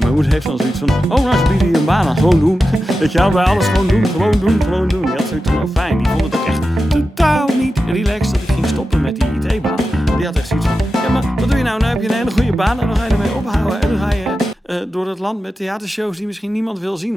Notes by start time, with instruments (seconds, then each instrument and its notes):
0.01 slap bass G1, clean electric guitar G3, kick, closed hi-hat, tambourine
0.17 closed hi-hat
0.31 muted clean electric guitar stroke, kick, closed hi-hat, tambourine
0.45 clean electric guitar B3, muted slap bass stroke, closed hi-hat, high conga
0.60 clean electric guitar A3, snare, tambourine, muted conga
0.74 muted slap bass stroke, closed hi-hat, high conga
0.88 slap bass G1, horn section F3 B3 D4 B4, muted clean electric guitar stroke, kick, closed hi-hat, high conga, low conga
1.03 clean electric guitar F3, closed hi-hat, low conga
1.17 muted slap bass stroke, kick, snare, closed hi-hat, tambourine, muted conga
1.32 slap bass F1, horn section F3 B3 D4 B4, clean electric guitar A3, closed hi-hat
1.46 muted clean electric guitar stroke, kick, snare, open hi-hat, tambourine, muted conga
1.60 clean electric guitar G3, kick, closed hi-hat, high conga
1.74 clean electric guitar A3, snare, tambourine, muted conga
1.88 slap bass G1, closed hi-hat, high conga
2.03 slap bass A1, muted clean electric guitar stroke, closed hi-hat, tambourine, muted conga, low conga
2.17 slap bass G#1, clean electric guitar A3, snare, closed hi-hat
2.32 slap bass G1, clean electric guitar G3, kick, closed hi-hat, tambourine, muted conga
2.46 closed hi-hat, high conga
2.60 slap bass F1, muted clean electric guitar stroke, kick, closed hi-hat, tambourine, muted conga
2.74 clean electric guitar A3, closed hi-hat, high conga
2.89 clean electric guitar G3, snare, tambourine, muted conga
3.04 muted slap bass stroke, closed hi-hat, high conga
3.18 slap bass G1, horn section F3 B3 D4 B4, muted clean electric guitar stroke, kick, closed hi-hat, muted conga, high conga, low conga
3.32 clean electric guitar F3, closed hi-hat, low conga
3.46 slap bass G2, kick, snare, closed hi-hat, tambourine, muted conga
3.60 slap bass G2, horn section F3 B3 D4 B4, clean electric guitar G3, closed hi-hat
3.75 muted clean electric guitar stroke, kick, snare, open hi-hat, tambourine, muted conga
3.89 slap bass A2, clean electric guitar G3, kick, closed hi-hat, high conga
4.03 clean electric guitar F3, snare, tambourine
4.18 slap bass G2, closed hi-hat, high conga
4.33 muted clean electric guitar stroke, kick, closed hi-hat, tambourine, muted conga, low conga
4.47 slap bass D#2, clean electric guitar A3, snare, closed hi-hat
4.61 slap bass D2, clean electric guitar D4, kick, closed hi-hat
4.77 high conga
4.89 muted clean electric guitar stroke, kick, closed hi-hat, muted conga
5.04 horn section F3 A3 E4 A4, clean electric guitar C4, muted slap bass stroke, high conga
5.18 clean electric guitar A3, snare, closed hi-hat, muted conga
5.32 muted slap bass stroke, high conga
5.46 slap bass D2, horn section A3 C4 G4 C5, muted clean electric guitar stroke, kick, closed hi-hat, muted conga, high conga, low conga
5.62 clean electric guitar F3
5.76 muted slap bass stroke, kick, snare, closed hi-hat
5.91 slap bass C2, clean electric guitar A3
6.04 horn section F3 A3 E4 A4, muted clean electric guitar stroke, kick, snare, open hi-hat
6.20 clean electric guitar G3, kick, high conga
6.32 horn section A3 C4 G4 C5, clean electric guitar A3, snare, closed hi-hat, muted conga
6.47 slap bass D2, high conga
6.61 slap bass E2, muted clean electric guitar stroke, closed hi-hat, low conga
6.77 slap bass D#2, clean electric guitar A3, snare
6.90 slap bass D2, clean electric guitar D4, kick, closed hi-hat, muted conga
7.05 high conga
7.19 slap bass G1, muted clean electric guitar stroke, kick, closed hi-hat, muted conga
7.33 clean electric guitar C4, high conga
7.48 clean electric guitar A3, snare, closed hi-hat
7.62 muted slap bass stroke, high conga
7.77 slap bass A1, muted clean electric guitar stroke, kick, closed hi-hat, muted conga, high conga, low conga
7.92 clean electric guitar F3
8.06 kick, snare, closed hi-hat
8.21 slap bass C2, clean electric guitar A3
8.34 muted clean electric guitar stroke, kick, snare, open hi-hat, muted conga
8.49 slap bass C2, clean electric guitar G3, kick, high conga
8.64 slap bass D2, clean electric guitar A3, snare, closed hi-hat, muted conga
8.78 high conga
8.92 slap bass D#2, muted clean electric guitar stroke, kick, closed hi-hat, low conga
9.07 clean electric guitar A3
9.21 slap bass D2, clean electric guitar D4, kick, closed hi-hat
9.36 high conga
9.50 muted clean electric guitar stroke, kick, closed hi-hat
9.64 horn section F3 A3 E4 A4, clean electric guitar C4, muted slap bass stroke, high conga
9.78 clean electric guitar A3, muted slap bass stroke, snare, closed hi-hat
9.93 slap bass D2, high conga
10.07 horn section A3 C4 G4 C5, muted clean electric guitar stroke, kick, closed hi-hat, muted conga, high conga, low conga
10.22 clean electric guitar F3
10.36 muted slap bass stroke, kick, snare, closed hi-hat, muted conga
10.51 slap bass A1, clean electric guitar A3
10.64 horn section F3 A3 E4 A4, muted clean electric guitar stroke, kick, snare, open hi-hat, muted conga
10.80 clean electric guitar G3, kick, high conga
10.94 horn section F3 A3 E4 A4, clean electric guitar A3, snare, closed hi-hat, muted conga
11.08 slap bass C2, high conga
11.22 slap bass B1, muted clean electric guitar stroke, closed hi-hat, muted conga, low conga
11.38 slap bass A#1, clean electric guitar A3, snare
11.51 slap bass A1, clean electric guitar A3, kick, closed hi-hat
11.67 high conga
11.81 slap bass E1, muted clean electric guitar stroke, kick, closed hi-hat
11.95 clean electric guitar G3, high conga
12.09 clean electric guitar G3, snare, closed hi-hat, muted conga
12.24 muted slap bass stroke, high conga
12.38 slap bass G1, muted clean electric guitar stroke, kick, closed hi-hat, high conga, low conga
12.53 clean electric guitar E3
12.67 kick, snare, closed hi-hat
12.82 slap bass A1, clean electric guitar A3
12.95 muted clean electric guitar stroke, kick, snare, open hi-hat, muted conga
13.11 slap bass A1, clean electric guitar G3, kick, high conga
13.25 slap bass C2, clean electric guitar A3, snare, closed hi-hat, muted conga
13.41 high conga
13.53 slap bass D#2, muted clean electric guitar stroke, kick, closed hi-hat, muted conga, low conga
13.68 clean electric guitar A3, snare
13.82 slap bass D2, clean electric guitar D4, kick, closed hi-hat, tambourine, muted conga
13.98 high conga
14.12 muted clean electric guitar stroke, kick, closed hi-hat, tambourine
14.25 horn section F3 A3 E4 A4, clean electric guitar C4, muted slap bass stroke, high conga
14.40 clean electric guitar A3, snare, closed hi-hat, tambourine, muted conga